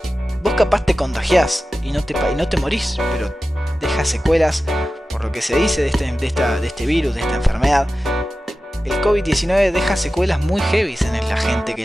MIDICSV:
0, 0, Header, 1, 7, 480
1, 0, Start_track
1, 0, Key_signature, 2, "major"
1, 0, Tempo, 845070
1, 18, Time_signature, 4, 2, 24, 8
1, 6682, End_track
2, 0, Start_track
2, 0, Title_t, "Upright piano"
2, 0, Program_c, 0, 0
2, 257, Note_on_c, 0, 62, 84
2, 259, Note_on_c, 0, 66, 79
2, 262, Note_on_c, 0, 71, 78
2, 265, Note_on_c, 0, 74, 101
2, 350, Note_off_c, 0, 62, 0
2, 350, Note_off_c, 0, 66, 0
2, 352, Note_off_c, 0, 71, 0
2, 353, Note_off_c, 0, 74, 0
2, 735, Note_on_c, 0, 62, 88
2, 736, Note_on_c, 0, 66, 83
2, 739, Note_on_c, 0, 71, 79
2, 742, Note_on_c, 0, 74, 97
2, 828, Note_off_c, 0, 62, 0
2, 829, Note_off_c, 0, 66, 0
2, 830, Note_off_c, 0, 71, 0
2, 832, Note_off_c, 0, 74, 0
2, 1215, Note_on_c, 0, 62, 104
2, 1218, Note_on_c, 0, 66, 88
2, 1220, Note_on_c, 0, 71, 86
2, 1222, Note_on_c, 0, 74, 101
2, 1308, Note_off_c, 0, 62, 0
2, 1309, Note_off_c, 0, 66, 0
2, 1310, Note_off_c, 0, 71, 0
2, 1312, Note_off_c, 0, 74, 0
2, 1360, Note_on_c, 0, 71, 23
2, 1360, Note_on_c, 0, 74, 24
2, 1398, Note_off_c, 0, 74, 0
2, 1399, Note_off_c, 0, 71, 0
2, 1694, Note_on_c, 0, 62, 94
2, 1696, Note_on_c, 0, 66, 76
2, 1698, Note_on_c, 0, 71, 91
2, 1700, Note_on_c, 0, 74, 100
2, 1787, Note_off_c, 0, 62, 0
2, 1788, Note_off_c, 0, 66, 0
2, 1790, Note_off_c, 0, 71, 0
2, 1791, Note_off_c, 0, 74, 0
2, 1842, Note_on_c, 0, 71, 22
2, 1842, Note_on_c, 0, 74, 26
2, 1880, Note_off_c, 0, 71, 0
2, 1880, Note_off_c, 0, 74, 0
2, 2174, Note_on_c, 0, 62, 83
2, 2178, Note_on_c, 0, 66, 77
2, 2179, Note_on_c, 0, 69, 76
2, 2180, Note_on_c, 0, 74, 95
2, 2268, Note_off_c, 0, 62, 0
2, 2269, Note_off_c, 0, 66, 0
2, 2270, Note_off_c, 0, 69, 0
2, 2271, Note_off_c, 0, 74, 0
2, 2655, Note_on_c, 0, 62, 93
2, 2656, Note_on_c, 0, 66, 81
2, 2659, Note_on_c, 0, 69, 82
2, 2663, Note_on_c, 0, 74, 100
2, 2748, Note_off_c, 0, 62, 0
2, 2749, Note_off_c, 0, 66, 0
2, 2750, Note_off_c, 0, 69, 0
2, 2752, Note_off_c, 0, 74, 0
2, 3135, Note_on_c, 0, 62, 98
2, 3139, Note_on_c, 0, 66, 82
2, 3139, Note_on_c, 0, 69, 86
2, 3144, Note_on_c, 0, 74, 99
2, 3228, Note_off_c, 0, 62, 0
2, 3230, Note_off_c, 0, 66, 0
2, 3230, Note_off_c, 0, 69, 0
2, 3232, Note_off_c, 0, 74, 0
2, 3280, Note_on_c, 0, 69, 25
2, 3280, Note_on_c, 0, 74, 25
2, 3318, Note_off_c, 0, 69, 0
2, 3318, Note_off_c, 0, 74, 0
2, 3614, Note_on_c, 0, 62, 90
2, 3617, Note_on_c, 0, 66, 78
2, 3619, Note_on_c, 0, 69, 85
2, 3621, Note_on_c, 0, 74, 103
2, 3707, Note_off_c, 0, 62, 0
2, 3709, Note_off_c, 0, 66, 0
2, 3710, Note_off_c, 0, 69, 0
2, 3711, Note_off_c, 0, 74, 0
2, 3762, Note_on_c, 0, 69, 21
2, 3762, Note_on_c, 0, 74, 23
2, 3799, Note_off_c, 0, 69, 0
2, 3799, Note_off_c, 0, 74, 0
2, 4095, Note_on_c, 0, 62, 79
2, 4098, Note_on_c, 0, 66, 74
2, 4101, Note_on_c, 0, 71, 79
2, 4102, Note_on_c, 0, 74, 90
2, 4188, Note_off_c, 0, 62, 0
2, 4189, Note_off_c, 0, 66, 0
2, 4190, Note_off_c, 0, 71, 0
2, 4191, Note_off_c, 0, 74, 0
2, 4575, Note_on_c, 0, 62, 93
2, 4578, Note_on_c, 0, 66, 80
2, 4580, Note_on_c, 0, 71, 77
2, 4582, Note_on_c, 0, 74, 96
2, 4668, Note_off_c, 0, 62, 0
2, 4669, Note_off_c, 0, 66, 0
2, 4670, Note_off_c, 0, 71, 0
2, 4671, Note_off_c, 0, 74, 0
2, 5053, Note_on_c, 0, 62, 96
2, 5056, Note_on_c, 0, 66, 81
2, 5058, Note_on_c, 0, 71, 87
2, 5061, Note_on_c, 0, 74, 107
2, 5147, Note_off_c, 0, 62, 0
2, 5148, Note_off_c, 0, 66, 0
2, 5149, Note_off_c, 0, 71, 0
2, 5151, Note_off_c, 0, 74, 0
2, 5197, Note_on_c, 0, 74, 24
2, 5198, Note_on_c, 0, 71, 20
2, 5237, Note_off_c, 0, 71, 0
2, 5237, Note_off_c, 0, 74, 0
2, 5534, Note_on_c, 0, 62, 85
2, 5537, Note_on_c, 0, 66, 79
2, 5539, Note_on_c, 0, 71, 86
2, 5541, Note_on_c, 0, 74, 100
2, 5627, Note_off_c, 0, 62, 0
2, 5629, Note_off_c, 0, 66, 0
2, 5630, Note_off_c, 0, 71, 0
2, 5631, Note_off_c, 0, 74, 0
2, 5682, Note_on_c, 0, 74, 24
2, 5683, Note_on_c, 0, 71, 22
2, 5719, Note_off_c, 0, 74, 0
2, 5720, Note_off_c, 0, 71, 0
2, 6682, End_track
3, 0, Start_track
3, 0, Title_t, "Clean electric guitar"
3, 0, Program_c, 1, 27
3, 260, Note_on_c, 1, 54, 67
3, 263, Note_on_c, 1, 59, 76
3, 265, Note_on_c, 1, 62, 81
3, 266, Note_on_c, 1, 66, 85
3, 338, Note_off_c, 1, 54, 0
3, 340, Note_off_c, 1, 59, 0
3, 340, Note_off_c, 1, 62, 0
3, 341, Note_off_c, 1, 66, 0
3, 736, Note_on_c, 1, 54, 81
3, 739, Note_on_c, 1, 59, 82
3, 741, Note_on_c, 1, 62, 81
3, 744, Note_on_c, 1, 66, 79
3, 816, Note_off_c, 1, 54, 0
3, 817, Note_off_c, 1, 59, 0
3, 818, Note_off_c, 1, 62, 0
3, 820, Note_off_c, 1, 66, 0
3, 1217, Note_on_c, 1, 54, 83
3, 1221, Note_on_c, 1, 59, 83
3, 1223, Note_on_c, 1, 62, 79
3, 1224, Note_on_c, 1, 66, 79
3, 1296, Note_off_c, 1, 54, 0
3, 1298, Note_off_c, 1, 59, 0
3, 1299, Note_off_c, 1, 62, 0
3, 1300, Note_off_c, 1, 66, 0
3, 1696, Note_on_c, 1, 54, 91
3, 1700, Note_on_c, 1, 59, 95
3, 1702, Note_on_c, 1, 62, 89
3, 1704, Note_on_c, 1, 66, 97
3, 1775, Note_off_c, 1, 54, 0
3, 1777, Note_off_c, 1, 59, 0
3, 1778, Note_off_c, 1, 62, 0
3, 1779, Note_off_c, 1, 66, 0
3, 2175, Note_on_c, 1, 54, 69
3, 2178, Note_on_c, 1, 57, 81
3, 2181, Note_on_c, 1, 62, 84
3, 2183, Note_on_c, 1, 66, 75
3, 2255, Note_off_c, 1, 54, 0
3, 2256, Note_off_c, 1, 57, 0
3, 2258, Note_off_c, 1, 62, 0
3, 2259, Note_off_c, 1, 66, 0
3, 2655, Note_on_c, 1, 54, 76
3, 2660, Note_on_c, 1, 57, 72
3, 2662, Note_on_c, 1, 62, 83
3, 2665, Note_on_c, 1, 66, 78
3, 2735, Note_off_c, 1, 54, 0
3, 2737, Note_off_c, 1, 57, 0
3, 2738, Note_off_c, 1, 62, 0
3, 2740, Note_off_c, 1, 66, 0
3, 3136, Note_on_c, 1, 54, 72
3, 3139, Note_on_c, 1, 57, 70
3, 3141, Note_on_c, 1, 62, 76
3, 3144, Note_on_c, 1, 66, 86
3, 3215, Note_off_c, 1, 54, 0
3, 3217, Note_off_c, 1, 57, 0
3, 3218, Note_off_c, 1, 62, 0
3, 3219, Note_off_c, 1, 66, 0
3, 3613, Note_on_c, 1, 54, 84
3, 3616, Note_on_c, 1, 57, 78
3, 3618, Note_on_c, 1, 62, 81
3, 3619, Note_on_c, 1, 66, 88
3, 3693, Note_off_c, 1, 54, 0
3, 3695, Note_off_c, 1, 57, 0
3, 3696, Note_off_c, 1, 62, 0
3, 3697, Note_off_c, 1, 66, 0
3, 4095, Note_on_c, 1, 54, 77
3, 4099, Note_on_c, 1, 59, 76
3, 4101, Note_on_c, 1, 62, 70
3, 4103, Note_on_c, 1, 66, 87
3, 4175, Note_off_c, 1, 54, 0
3, 4176, Note_off_c, 1, 59, 0
3, 4178, Note_off_c, 1, 62, 0
3, 4179, Note_off_c, 1, 66, 0
3, 4572, Note_on_c, 1, 54, 68
3, 4576, Note_on_c, 1, 59, 79
3, 4578, Note_on_c, 1, 62, 87
3, 4580, Note_on_c, 1, 66, 87
3, 4653, Note_off_c, 1, 54, 0
3, 4655, Note_off_c, 1, 59, 0
3, 4656, Note_off_c, 1, 62, 0
3, 4657, Note_off_c, 1, 66, 0
3, 5055, Note_on_c, 1, 54, 74
3, 5057, Note_on_c, 1, 59, 67
3, 5060, Note_on_c, 1, 62, 75
3, 5062, Note_on_c, 1, 66, 87
3, 5134, Note_off_c, 1, 54, 0
3, 5135, Note_off_c, 1, 59, 0
3, 5137, Note_off_c, 1, 62, 0
3, 5138, Note_off_c, 1, 66, 0
3, 5534, Note_on_c, 1, 54, 72
3, 5537, Note_on_c, 1, 59, 79
3, 5539, Note_on_c, 1, 62, 80
3, 5542, Note_on_c, 1, 66, 77
3, 5614, Note_off_c, 1, 54, 0
3, 5615, Note_off_c, 1, 59, 0
3, 5617, Note_off_c, 1, 62, 0
3, 5618, Note_off_c, 1, 66, 0
3, 6014, Note_on_c, 1, 54, 77
3, 6016, Note_on_c, 1, 57, 81
3, 6020, Note_on_c, 1, 62, 88
3, 6022, Note_on_c, 1, 66, 80
3, 6094, Note_off_c, 1, 54, 0
3, 6095, Note_off_c, 1, 57, 0
3, 6097, Note_off_c, 1, 62, 0
3, 6098, Note_off_c, 1, 66, 0
3, 6494, Note_on_c, 1, 54, 81
3, 6497, Note_on_c, 1, 57, 70
3, 6500, Note_on_c, 1, 62, 81
3, 6502, Note_on_c, 1, 66, 89
3, 6574, Note_off_c, 1, 54, 0
3, 6575, Note_off_c, 1, 57, 0
3, 6577, Note_off_c, 1, 62, 0
3, 6578, Note_off_c, 1, 66, 0
3, 6682, End_track
4, 0, Start_track
4, 0, Title_t, "Trombone"
4, 0, Program_c, 2, 57
4, 6263, Note_on_c, 2, 57, 86
4, 6682, Note_off_c, 2, 57, 0
4, 6682, End_track
5, 0, Start_track
5, 0, Title_t, "Sub bass"
5, 0, Program_c, 3, 38
5, 21, Note_on_c, 3, 35, 113
5, 227, Note_off_c, 3, 35, 0
5, 261, Note_on_c, 3, 33, 95
5, 467, Note_off_c, 3, 33, 0
5, 501, Note_on_c, 3, 35, 89
5, 830, Note_off_c, 3, 35, 0
5, 984, Note_on_c, 3, 33, 107
5, 1104, Note_off_c, 3, 33, 0
5, 1225, Note_on_c, 3, 31, 91
5, 1344, Note_off_c, 3, 31, 0
5, 1367, Note_on_c, 3, 33, 78
5, 1448, Note_off_c, 3, 33, 0
5, 1461, Note_on_c, 3, 35, 85
5, 1874, Note_off_c, 3, 35, 0
5, 1942, Note_on_c, 3, 38, 103
5, 2147, Note_off_c, 3, 38, 0
5, 2184, Note_on_c, 3, 37, 86
5, 2388, Note_off_c, 3, 37, 0
5, 2420, Note_on_c, 3, 38, 82
5, 2749, Note_off_c, 3, 38, 0
5, 2902, Note_on_c, 3, 37, 97
5, 3023, Note_off_c, 3, 37, 0
5, 3138, Note_on_c, 3, 35, 86
5, 3261, Note_off_c, 3, 35, 0
5, 3285, Note_on_c, 3, 37, 82
5, 3367, Note_off_c, 3, 37, 0
5, 3379, Note_on_c, 3, 38, 93
5, 3793, Note_off_c, 3, 38, 0
5, 3861, Note_on_c, 3, 35, 106
5, 4066, Note_off_c, 3, 35, 0
5, 4099, Note_on_c, 3, 33, 91
5, 4305, Note_off_c, 3, 33, 0
5, 4338, Note_on_c, 3, 35, 83
5, 4668, Note_off_c, 3, 35, 0
5, 4963, Note_on_c, 3, 33, 98
5, 5045, Note_off_c, 3, 33, 0
5, 5060, Note_on_c, 3, 31, 80
5, 5266, Note_off_c, 3, 31, 0
5, 5299, Note_on_c, 3, 30, 101
5, 5505, Note_off_c, 3, 30, 0
5, 5537, Note_on_c, 3, 33, 90
5, 5744, Note_off_c, 3, 33, 0
5, 5779, Note_on_c, 3, 38, 115
5, 5985, Note_off_c, 3, 38, 0
5, 6020, Note_on_c, 3, 40, 81
5, 6141, Note_off_c, 3, 40, 0
5, 6256, Note_on_c, 3, 38, 93
5, 6586, Note_off_c, 3, 38, 0
5, 6682, End_track
6, 0, Start_track
6, 0, Title_t, "Muted clean electric guitar strokes"
6, 640, Note_on_c, 9, 29, 47
6, 697, Note_off_c, 9, 29, 0
6, 2558, Note_on_c, 9, 29, 44
6, 2615, Note_off_c, 9, 29, 0
6, 4476, Note_on_c, 9, 29, 52
6, 4533, Note_off_c, 9, 29, 0
6, 6682, End_track
7, 0, Start_track
7, 0, Title_t, "Drums"
7, 24, Note_on_c, 9, 42, 78
7, 80, Note_off_c, 9, 42, 0
7, 166, Note_on_c, 9, 42, 44
7, 223, Note_off_c, 9, 42, 0
7, 258, Note_on_c, 9, 42, 70
7, 315, Note_off_c, 9, 42, 0
7, 409, Note_on_c, 9, 42, 32
7, 466, Note_off_c, 9, 42, 0
7, 499, Note_on_c, 9, 36, 101
7, 504, Note_on_c, 9, 37, 91
7, 505, Note_on_c, 9, 42, 95
7, 556, Note_off_c, 9, 36, 0
7, 561, Note_off_c, 9, 37, 0
7, 561, Note_off_c, 9, 42, 0
7, 646, Note_on_c, 9, 42, 60
7, 702, Note_off_c, 9, 42, 0
7, 740, Note_on_c, 9, 42, 55
7, 796, Note_off_c, 9, 42, 0
7, 882, Note_on_c, 9, 42, 35
7, 939, Note_off_c, 9, 42, 0
7, 980, Note_on_c, 9, 37, 59
7, 980, Note_on_c, 9, 42, 83
7, 1037, Note_off_c, 9, 37, 0
7, 1037, Note_off_c, 9, 42, 0
7, 1121, Note_on_c, 9, 36, 60
7, 1126, Note_on_c, 9, 42, 60
7, 1178, Note_off_c, 9, 36, 0
7, 1183, Note_off_c, 9, 42, 0
7, 1226, Note_on_c, 9, 42, 64
7, 1283, Note_off_c, 9, 42, 0
7, 1364, Note_on_c, 9, 42, 34
7, 1420, Note_off_c, 9, 42, 0
7, 1460, Note_on_c, 9, 36, 106
7, 1460, Note_on_c, 9, 37, 114
7, 1463, Note_on_c, 9, 42, 118
7, 1516, Note_off_c, 9, 36, 0
7, 1517, Note_off_c, 9, 37, 0
7, 1519, Note_off_c, 9, 42, 0
7, 1602, Note_on_c, 9, 42, 50
7, 1659, Note_off_c, 9, 42, 0
7, 1700, Note_on_c, 9, 46, 71
7, 1757, Note_off_c, 9, 46, 0
7, 1837, Note_on_c, 9, 42, 31
7, 1894, Note_off_c, 9, 42, 0
7, 1941, Note_on_c, 9, 42, 82
7, 1998, Note_off_c, 9, 42, 0
7, 2083, Note_on_c, 9, 42, 47
7, 2140, Note_off_c, 9, 42, 0
7, 2176, Note_on_c, 9, 42, 67
7, 2233, Note_off_c, 9, 42, 0
7, 2417, Note_on_c, 9, 36, 102
7, 2419, Note_on_c, 9, 37, 99
7, 2420, Note_on_c, 9, 42, 87
7, 2474, Note_off_c, 9, 36, 0
7, 2476, Note_off_c, 9, 37, 0
7, 2477, Note_off_c, 9, 42, 0
7, 2562, Note_on_c, 9, 42, 56
7, 2619, Note_off_c, 9, 42, 0
7, 2658, Note_on_c, 9, 42, 57
7, 2715, Note_off_c, 9, 42, 0
7, 2898, Note_on_c, 9, 42, 82
7, 2954, Note_off_c, 9, 42, 0
7, 3040, Note_on_c, 9, 42, 54
7, 3097, Note_off_c, 9, 42, 0
7, 3141, Note_on_c, 9, 42, 75
7, 3198, Note_off_c, 9, 42, 0
7, 3375, Note_on_c, 9, 37, 108
7, 3377, Note_on_c, 9, 36, 106
7, 3378, Note_on_c, 9, 42, 116
7, 3431, Note_off_c, 9, 37, 0
7, 3434, Note_off_c, 9, 36, 0
7, 3434, Note_off_c, 9, 42, 0
7, 3516, Note_on_c, 9, 42, 51
7, 3572, Note_off_c, 9, 42, 0
7, 3616, Note_on_c, 9, 46, 72
7, 3673, Note_off_c, 9, 46, 0
7, 3857, Note_on_c, 9, 42, 81
7, 3914, Note_off_c, 9, 42, 0
7, 4001, Note_on_c, 9, 42, 43
7, 4057, Note_off_c, 9, 42, 0
7, 4096, Note_on_c, 9, 42, 71
7, 4153, Note_off_c, 9, 42, 0
7, 4244, Note_on_c, 9, 42, 29
7, 4301, Note_off_c, 9, 42, 0
7, 4336, Note_on_c, 9, 36, 106
7, 4341, Note_on_c, 9, 37, 99
7, 4341, Note_on_c, 9, 42, 90
7, 4393, Note_off_c, 9, 36, 0
7, 4398, Note_off_c, 9, 37, 0
7, 4398, Note_off_c, 9, 42, 0
7, 4480, Note_on_c, 9, 42, 62
7, 4537, Note_off_c, 9, 42, 0
7, 4576, Note_on_c, 9, 42, 57
7, 4632, Note_off_c, 9, 42, 0
7, 4717, Note_on_c, 9, 42, 34
7, 4774, Note_off_c, 9, 42, 0
7, 4816, Note_on_c, 9, 37, 63
7, 4816, Note_on_c, 9, 42, 77
7, 4873, Note_off_c, 9, 37, 0
7, 4873, Note_off_c, 9, 42, 0
7, 4960, Note_on_c, 9, 42, 58
7, 5017, Note_off_c, 9, 42, 0
7, 5061, Note_on_c, 9, 42, 69
7, 5118, Note_off_c, 9, 42, 0
7, 5296, Note_on_c, 9, 37, 116
7, 5297, Note_on_c, 9, 36, 110
7, 5299, Note_on_c, 9, 42, 99
7, 5353, Note_off_c, 9, 37, 0
7, 5354, Note_off_c, 9, 36, 0
7, 5356, Note_off_c, 9, 42, 0
7, 5437, Note_on_c, 9, 42, 49
7, 5494, Note_off_c, 9, 42, 0
7, 5536, Note_on_c, 9, 46, 66
7, 5593, Note_off_c, 9, 46, 0
7, 5776, Note_on_c, 9, 42, 88
7, 5833, Note_off_c, 9, 42, 0
7, 5916, Note_on_c, 9, 42, 45
7, 5973, Note_off_c, 9, 42, 0
7, 6012, Note_on_c, 9, 42, 81
7, 6069, Note_off_c, 9, 42, 0
7, 6255, Note_on_c, 9, 36, 119
7, 6257, Note_on_c, 9, 37, 113
7, 6257, Note_on_c, 9, 42, 88
7, 6312, Note_off_c, 9, 36, 0
7, 6313, Note_off_c, 9, 37, 0
7, 6314, Note_off_c, 9, 42, 0
7, 6398, Note_on_c, 9, 42, 65
7, 6455, Note_off_c, 9, 42, 0
7, 6496, Note_on_c, 9, 42, 68
7, 6552, Note_off_c, 9, 42, 0
7, 6682, End_track
0, 0, End_of_file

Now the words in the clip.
vos capaz te contagiás y no te, y no te morís, pero deja secuelas por lo que se dice de este, de, esta, de este virus, de esta enfermedad. El COVID-19 deja secuelas muy heavy en la gente que